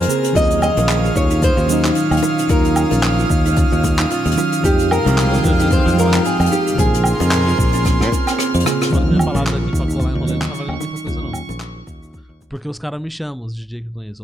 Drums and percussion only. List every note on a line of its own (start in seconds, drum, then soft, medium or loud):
0.02 closed hi-hat medium
0.10 shaker loud
0.24 closed hi-hat medium
0.24 shaker medium
0.35 kick loud
0.35 closed hi-hat medium
0.35 shaker medium
0.50 closed hi-hat soft
0.50 shaker soft
0.62 low woodblock medium
0.62 shaker medium
0.77 closed hi-hat medium
0.77 high bongo soft
0.77 shaker soft
0.89 clap medium
0.89 closed hi-hat medium
0.89 shaker medium
1.05 shaker soft
1.16 kick loud
1.16 shaker medium
1.30 closed hi-hat medium
1.30 shaker soft
1.42 kick loud
1.42 closed hi-hat medium
1.42 shaker medium
1.58 shaker soft
1.69 closed hi-hat soft
1.69 shaker medium
1.85 clap medium
1.85 closed hi-hat medium
1.85 shaker medium
1.95 closed hi-hat medium
1.95 shaker medium
2.11 closed hi-hat medium
2.11 low woodblock medium
2.11 shaker soft
2.17 closed hi-hat medium
2.23 high bongo medium
2.23 shaker medium
2.39 closed hi-hat medium
2.39 shaker medium
2.49 kick loud
2.49 closed hi-hat medium
2.49 shaker medium
2.64 closed hi-hat soft
2.64 shaker soft
2.76 low woodblock medium
2.76 shaker medium
2.91 closed hi-hat medium
2.91 high bongo medium
2.91 shaker soft
3.03 clap medium
3.03 closed hi-hat medium
3.03 shaker medium
3.19 shaker soft
3.30 kick loud
3.30 shaker medium
3.45 closed hi-hat medium
3.45 shaker medium
3.56 kick loud
3.56 closed hi-hat medium
3.56 high bongo soft
3.56 shaker medium
3.73 shaker soft
3.84 kick medium
3.84 closed hi-hat medium
3.84 high bongo medium
3.84 shaker medium
3.98 clap medium
3.98 closed hi-hat medium
3.98 shaker soft
4.10 closed hi-hat medium
4.10 shaker medium
4.25 closed hi-hat soft
4.25 shaker soft
4.31 closed hi-hat medium
4.38 high bongo medium
4.38 shaker medium
4.52 closed hi-hat medium
4.52 shaker medium
4.64 kick loud
4.64 closed hi-hat medium
4.64 shaker medium
4.79 closed hi-hat medium
4.79 shaker soft
4.91 low woodblock medium
4.91 shaker medium
5.06 closed hi-hat medium
5.06 high bongo soft
5.06 shaker medium
5.18 clap medium
5.18 closed hi-hat medium
5.18 shaker medium
5.34 shaker soft
5.44 kick loud
5.44 shaker medium
5.59 closed hi-hat medium
5.59 shaker medium
5.70 kick loud
5.70 closed hi-hat medium
5.70 shaker medium
5.88 shaker soft
5.98 closed hi-hat soft
5.98 shaker medium
6.12 clap medium
6.12 closed hi-hat medium
6.12 shaker medium
6.24 closed hi-hat medium
6.24 shaker medium
6.40 closed hi-hat medium
6.40 low woodblock medium
6.40 shaker soft
6.46 closed hi-hat medium
6.52 high bongo soft
6.52 shaker medium
6.67 closed hi-hat medium
6.67 shaker soft
6.78 kick loud
6.78 closed hi-hat medium
6.78 shaker medium
6.94 closed hi-hat medium
6.94 shaker soft
7.04 low woodblock medium
7.04 shaker medium
7.20 closed hi-hat medium
7.20 high bongo medium
7.20 shaker soft
7.31 clap medium
7.31 closed hi-hat medium
7.31 shaker medium
7.49 shaker soft
7.58 kick loud
7.58 shaker medium
7.73 closed hi-hat medium
7.73 shaker medium
7.85 kick loud
7.85 cross-stick medium
7.85 closed hi-hat medium
7.85 high bongo soft
7.85 shaker medium
8.01 cross-stick medium
8.01 shaker soft
8.12 kick medium
8.12 closed hi-hat soft
8.12 high bongo medium
8.12 shaker medium
8.27 cross-stick medium
8.27 closed hi-hat medium
8.27 low woodblock medium
8.27 shaker medium
8.39 cross-stick medium
8.39 closed hi-hat medium
8.39 shaker medium
8.54 closed hi-hat medium
8.54 shaker soft
8.60 closed hi-hat medium
8.66 cross-stick loud
8.66 high bongo medium
8.66 shaker medium
8.82 cross-stick medium
8.82 closed hi-hat medium
8.82 shaker medium
8.93 kick loud
8.93 shaker soft
9.19 low woodblock medium
9.19 shaker medium
9.35 high bongo soft
9.35 shaker medium
9.47 clap medium
9.47 shaker soft
9.73 kick loud
9.73 shaker medium
9.90 shaker medium
10.00 kick loud
10.00 shaker soft
10.28 shaker medium
10.42 clap medium
10.42 shaker medium
10.54 shaker soft
10.69 low woodblock medium
10.81 high bongo soft
10.81 shaker medium
10.96 shaker medium
11.07 kick loud
11.07 shaker soft
11.33 low woodblock medium
11.33 shaker medium
11.49 high bongo soft
11.49 shaker soft
11.60 clap medium
11.60 shaker soft
11.87 kick loud
11.87 shaker medium
12.03 shaker soft
12.14 kick loud
12.14 high bongo soft
12.14 shaker soft
12.41 kick medium
12.41 high bongo medium
12.41 shaker medium
12.56 clap medium
12.56 shaker medium
12.69 shaker soft
12.95 high bongo soft
12.95 shaker medium
13.11 shaker soft